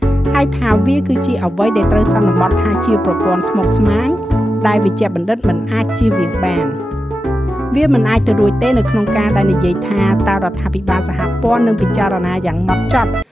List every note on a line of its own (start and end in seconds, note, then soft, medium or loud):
0.02 0.21 F#1 medium
0.02 0.16 C#4 medium
0.02 0.16 F#4 medium
0.02 0.16 A4 medium
0.25 0.62 C#2 medium
0.25 0.52 C#4 medium
0.25 0.52 F#4 medium
0.25 0.53 A4 loud
0.70 1.44 F#2 loud
0.70 0.97 C#4 medium
0.70 0.97 F#4 medium
0.70 0.98 A4 loud
1.15 1.56 C#4 medium
1.15 1.56 F#4 medium
1.15 1.56 A4 medium
1.61 1.75 D4 medium
1.61 1.74 F#4 medium
1.76 1.90 C#4 medium
1.76 1.90 E4 medium
1.82 2.01 E1 medium
1.82 1.96 B3 medium
1.82 1.97 E4 medium
1.82 1.97 G#4 medium
1.91 1.98 D4 medium
1.91 1.98 F#4 medium
2.05 2.42 B1 medium
2.05 2.32 B3 medium
2.05 2.20 C#4 medium
2.05 2.32 E4 medium
2.05 2.20 E4 loud
2.05 2.32 G#4 medium
2.22 2.35 E4 medium
2.22 2.35 G#4 medium
2.36 2.50 F#4 medium
2.36 2.51 A4 loud
2.50 3.25 E2 loud
2.50 3.04 B3 medium
2.50 3.05 E4 medium
2.50 2.72 E4 medium
2.50 3.05 G#4 medium
2.50 2.74 G#4 medium
2.74 2.88 B3 medium
2.74 2.89 F#4 loud
2.89 2.96 C#4 medium
2.89 2.96 E4 medium
3.04 3.18 D4 medium
3.04 3.19 F#4 medium
3.20 3.40 E4 medium
3.20 3.42 G#4 loud
3.43 3.49 F#4 medium
3.43 3.49 A4 medium
3.50 3.56 A4 medium
3.57 3.63 A4 medium
3.62 3.82 A1 loud
3.62 3.76 C#4 medium
3.62 3.77 E4 medium
3.62 3.77 A4 medium
3.62 3.71 A4 medium
3.72 3.78 A4 medium
3.79 3.85 A4 medium
3.85 4.23 E2 medium
3.85 4.13 C#4 medium
3.85 4.13 E4 medium
3.85 4.13 A4 medium
3.85 3.93 A4 medium
3.94 4.01 A4 medium
4.02 4.08 A4 medium
4.09 4.16 A4 medium
4.17 4.24 A4 medium
4.25 4.31 A4 medium
4.30 5.05 A2 loud
4.30 4.58 C#4 medium
4.30 4.58 E4 medium
4.30 4.58 A4 medium
4.30 4.38 A4 medium
4.39 4.45 A4 medium
4.47 4.53 A4 medium
4.54 4.60 A4 soft
4.61 4.67 A4 medium
4.69 4.75 A4 medium
4.76 5.17 C#4 medium
4.76 5.17 E4 medium
4.76 4.83 A4 medium
4.76 5.17 A4 medium
5.43 5.66 A2 medium
5.43 5.64 C#4 medium
5.43 5.64 E4 medium
5.43 5.65 A4 medium
5.66 5.94 G#2 medium
5.78 5.98 C#4 medium
5.78 5.99 E4 medium
5.78 5.99 A4 medium
5.89 6.12 E5 medium
6.01 6.28 A2 medium
6.11 6.32 C#4 medium
6.11 6.32 E4 medium
6.11 6.32 A4 medium
6.11 6.35 C#5 medium
6.34 6.53 E2 medium
6.34 6.58 B4 medium
6.45 6.52 C#4 medium
6.45 6.52 E4 medium
6.45 6.52 G#4 medium
6.55 6.75 A2 medium
6.55 6.97 C#4 medium
6.55 6.98 E4 medium
6.55 6.98 A4 medium
6.55 6.78 A4 medium
6.80 7.11 G#4 medium
6.91 7.10 C#2 medium
7.11 7.26 A4 medium
7.24 7.47 C2 medium
7.24 7.45 C4 medium
7.24 7.45 E4 medium
7.24 7.45 G4 medium
7.24 7.49 G4 medium
7.47 7.76 B1 medium
7.47 7.90 F#4 medium
7.59 7.79 C4 medium
7.59 7.80 E4 medium
7.59 7.80 G4 medium
7.82 8.10 C3 medium
7.93 8.14 C4 medium
7.93 8.14 E4 medium
7.93 8.14 G4 medium
8.16 8.34 G2 medium
8.28 8.34 C4 medium
8.28 8.34 E4 medium
8.28 8.35 G4 medium
8.38 8.57 C2 medium
8.38 8.80 C4 medium
8.38 8.80 E4 medium
8.38 8.80 G4 medium
8.63 8.85 E5 loud
8.73 8.92 C2 medium
8.85 9.08 D5 medium
9.06 9.31 D2 loud
9.06 9.27 A3 medium
9.06 9.27 D4 medium
9.06 9.27 F#4 medium
9.06 9.30 C#5 medium
9.29 9.58 C#2 loud
9.29 9.51 B4 medium
9.41 9.61 A3 medium
9.41 9.62 D4 medium
9.41 9.62 F#4 medium
9.53 9.80 A4 medium
9.64 9.91 D3 medium
9.75 9.95 A3 medium
9.75 9.95 D4 medium
9.75 9.95 F#4 medium
9.82 9.98 B4 medium
9.97 10.16 A1 loud
9.97 10.19 A4 medium
10.09 10.15 A3 medium
10.09 10.16 D4 medium
10.09 10.16 E4 medium
10.19 10.38 D2 medium
10.19 10.61 A3 medium
10.19 10.61 D4 medium
10.19 10.61 F#4 medium
10.19 10.62 A4 medium
10.54 10.73 C#2 medium
10.87 11.10 E2 medium
10.87 11.08 B3 medium
10.87 11.09 E4 medium
10.87 11.09 G#4 medium
10.87 11.19 F#5 medium
11.10 11.38 C#2 medium
11.19 11.42 B3 medium
11.19 11.43 E4 medium
11.19 11.43 G#4 medium
11.19 11.50 E5 medium
11.45 11.72 E3 medium
11.49 11.80 C#5 medium
11.55 11.76 B3 medium
11.55 11.76 E4 medium
11.55 11.76 G#4 medium
11.78 11.97 B1 medium
11.78 11.95 B4 medium
11.90 11.96 B3 medium
11.90 11.96 E4 medium
11.90 11.97 G#4 medium
11.95 12.08 A4 medium
12.00 12.19 E2 medium
12.00 12.41 B3 medium
12.00 12.41 E4 medium
12.00 12.42 G#4 medium
12.10 12.30 B4 medium
12.24 12.44 F#1 medium
12.46 12.67 G#1 medium
12.68 12.92 A1 medium
12.68 12.89 C#4 medium
12.68 12.89 E4 medium
12.68 12.89 A4 medium
12.68 12.92 F#5 loud
12.91 13.20 F#1 medium
12.91 13.13 E5 loud
13.03 13.22 C#4 medium
13.03 13.22 E4 medium
13.03 13.22 A4 medium
13.14 13.22 E5 loud